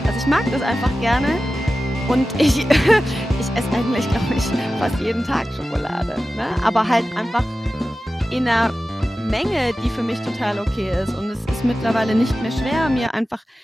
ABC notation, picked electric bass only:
X:1
M:4/4
L:1/16
Q:"Swing" 1/4=146
K:C
V:1 name="Picked electric bass" clef=bass
C,,3 C,,2 z G,,2 C,,2 z C,,3 C,, z | C,,3 C,,2 z G,,2 C,,2 z C,,3 C,, z | C,,3 C,,2 z G,,2 C,,2 z C,, A,,2 G,,2 | F,,3 C,,3 D,3 F,2 z D,,2 z F,- |
F,2 F,3 F,2 z A,,3 D,,2 z E,,2 | A,,,3 E,,3 G,,3 A,,2 z G,,,2 z A,,- | A,,2 A,,3 A,,2 z C,,3 G,,,2 z A,,,2 | C,,3 G,,3 A,,3 C,2 z A,,,2 z2 |]